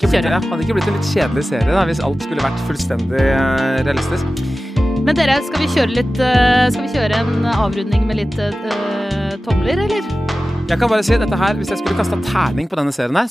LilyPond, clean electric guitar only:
\new Staff \with { instrumentName = "Clean electric guitar" } { \time 4/4 \key g \minor \tempo 4 = 76 <bes f' a'>16 r16 <bes f' bes'>8. r8. <bes f' a'>16 r8 <bes f' a'>8. r8 | <ees' g' a'>16 r16 <ees' g' a'>8. r8. <d' f' c''>16 r8 <d' f' c''>8. r8 | <bes f' a'>16 r16 <bes f' a'>8. r8. <bes f' a'>16 r8 <bes f' a'>8. r8 | <ees' g' a'>16 r16 <ees' g' a'>8. r8. <d' f' c''>16 r8 <d' f' c''>8. r8 | }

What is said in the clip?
ikke blitt, Kjøre. ja, hadde det ikke blitt en litt kjedelig serie da, hvis alt skulle vært fullstendig eh, realistisk? Men dere, skal vi kjøre litt eh, Skal vi kjøre en avrunding med litt uh, tomler, eller? Jeg kan bare si dette her, Hvis jeg skulle kasta terning på denne serien, her,